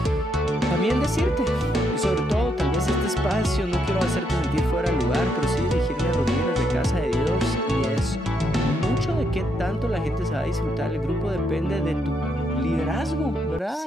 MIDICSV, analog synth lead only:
0, 0, Header, 1, 2, 480
1, 0, Start_track
1, 0, Key_signature, 2, "major"
1, 0, Tempo, 566038
1, 44, Time_signature, 4, 2, 24, 8
1, 11522, End_track
2, 0, Start_track
2, 0, Title_t, "Analog synth lead"
2, 0, Program_c, 0, 81
2, 45, Note_on_c, 0, 69, 119
2, 491, Note_off_c, 0, 69, 0
2, 521, Note_on_c, 0, 69, 104
2, 969, Note_off_c, 0, 69, 0
2, 998, Note_on_c, 0, 71, 121
2, 1477, Note_on_c, 0, 69, 109
2, 1490, Note_off_c, 0, 71, 0
2, 1960, Note_on_c, 0, 66, 108
2, 1973, Note_off_c, 0, 69, 0
2, 3403, Note_off_c, 0, 66, 0
2, 3882, Note_on_c, 0, 69, 119
2, 4330, Note_off_c, 0, 69, 0
2, 4364, Note_on_c, 0, 69, 107
2, 4841, Note_on_c, 0, 71, 117
2, 4854, Note_off_c, 0, 69, 0
2, 5077, Note_off_c, 0, 71, 0
2, 5082, Note_on_c, 0, 71, 124
2, 5801, Note_on_c, 0, 69, 119
2, 5814, Note_off_c, 0, 71, 0
2, 7243, Note_off_c, 0, 69, 0
2, 7484, Note_on_c, 0, 66, 101
2, 7721, Note_on_c, 0, 67, 104
2, 7734, Note_off_c, 0, 66, 0
2, 7964, Note_on_c, 0, 69, 106
2, 7976, Note_off_c, 0, 67, 0
2, 8678, Note_off_c, 0, 69, 0
2, 8683, Note_on_c, 0, 69, 104
2, 9370, Note_off_c, 0, 69, 0
2, 9403, Note_on_c, 0, 66, 93
2, 9627, Note_off_c, 0, 66, 0
2, 9641, Note_on_c, 0, 64, 103
2, 9866, Note_off_c, 0, 64, 0
2, 9879, Note_on_c, 0, 62, 98
2, 10201, Note_off_c, 0, 62, 0
2, 10201, Note_on_c, 0, 61, 98
2, 10328, Note_off_c, 0, 61, 0
2, 10362, Note_on_c, 0, 59, 94
2, 10843, Note_on_c, 0, 61, 96
2, 10855, Note_off_c, 0, 59, 0
2, 11084, Note_on_c, 0, 62, 91
2, 11096, Note_off_c, 0, 61, 0
2, 11317, Note_off_c, 0, 62, 0
2, 11322, Note_on_c, 0, 69, 104
2, 11522, Note_off_c, 0, 69, 0
2, 11522, End_track
0, 0, End_of_file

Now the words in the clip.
también decirte, y sobre todo, tal vez este espacio, no quiero hacerte sentir fuera de lugar, pero sí dirigirme a los líderes de casa de Dios y es mucho de qué tanto la gente se va a disfrutar. El grupo depende de tu liderazgo, ¿verdad?